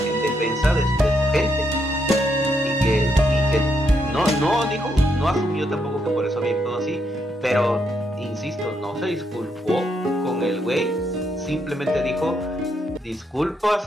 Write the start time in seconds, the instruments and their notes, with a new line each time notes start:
Already playing: fingered electric bass D#2, nylon-string guitar D#3 B3 F#4, grand piano B4, violin section B5
0.26 nylon-string guitar B3, ride
0.63 fingered electric bass B1, nylon-string guitar F#4, kick, ride
0.99 fingered electric bass C#2, nylon-string guitar C#3, grand piano D#5, violin section A#5, kick, ride
1.35 nylon-string guitar D#4, ride
1.72 nylon-string guitar C#4, ride
2.08 nylon-string guitar D#4, grand piano C#5, snare, ride
2.44 nylon-string guitar C#4, ride
2.81 fingered electric bass B1, nylon-string guitar D#4, ride
3.15 fingered electric bass C#2, nylon-string guitar C#3, grand piano D#5, kick, ride
3.52 nylon-string guitar D#4, ride
3.88 nylon-string guitar C#4, violin section G#5, kick, ride
4.24 nylon-string guitar D#4, snare, ride
4.61 nylon-string guitar C#4, ride
4.97 fingered electric bass F#1, nylon-string guitar D#4, violin section G#5, kick, ride
5.33 nylon-string guitar G#2 G#4, grand piano F#4
5.69 nylon-string guitar B3, grand piano G#4
6.06 nylon-string guitar D#4, grand piano B4
6.41 nylon-string guitar G#4, grand piano B4
6.78 nylon-string guitar D#4
7.14 nylon-string guitar B3
7.50 nylon-string guitar G#2 G#4, grand piano D#5
7.86 nylon-string guitar B3
8.23 nylon-string guitar D#4
8.59 nylon-string guitar G#4
8.95 nylon-string guitar D#4
9.31 nylon-string guitar B3
9.68 nylon-string guitar F#3, grand piano F#4
10.05 nylon-string guitar C#4, grand piano G#4
10.40 nylon-string guitar D#4, grand piano B4
10.77 nylon-string guitar A#4, grand piano A#4
11.14 nylon-string guitar D#4
11.49 nylon-string guitar C#4
11.86 nylon-string guitar F#3 A#4, grand piano D#5
12.23 nylon-string guitar C#4
12.59 nylon-string guitar D#4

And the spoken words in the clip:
en defensa de, de su gente. y que, y que no, no dijo, no asumió tampoco que por eso había todo así, pero insisto, no se disculpó con el güey, simplemente dijo disculpas